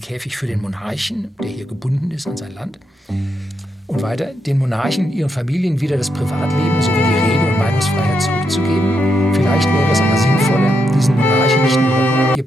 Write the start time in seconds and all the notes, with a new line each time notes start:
0.49 G2
1.39 G3 B3 D4
2.26 G3 B3 D4
3.09 G2
3.95 G3 B3 D4
4.84 G3 B3 D4
5.84 G2 D3 B3
6.29 A4
6.73 E3
7.61 D3 G3 G4
8.06 F#4
8.48 G2 G3 B3 E4
8.97 D4
9.44 E3 B3 G4
9.89 A3
10.32 B2 D3 G3
10.40 A4
10.48 G4
10.58 F#4
10.68 G4
10.77 D3
11.20 C3 C4 A4
11.63 G4
12.08 D#3 C4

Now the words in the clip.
Käfig für den Monarchen, der hier gebunden ist an sein Land, und weiter, den Monarchen und ihren Familien wieder das Privatleben sowie die Rede- und Meinungsfreiheit zurückzugeben. Vielleicht wäre es aber sinnvoller, diesen Monarchen nicht nur ihre, ihr